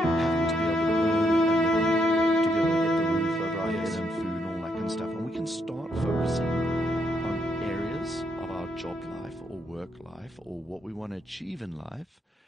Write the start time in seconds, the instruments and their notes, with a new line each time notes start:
0.03 grand piano E2, cello E4
0.44 grand piano E4
0.87 grand piano A3
1.29 grand piano E4
1.72 grand piano A3
2.17 grand piano E4
2.63 grand piano E3
3.11 grand piano E4
3.63 grand piano A3
4.18 grand piano E4
4.75 grand piano A3
5.35 grand piano E4
5.88 grand piano E1, cello E4
5.96 grand piano B1
6.02 grand piano E3
6.08 grand piano G#3
6.13 grand piano B3
6.19 grand piano E4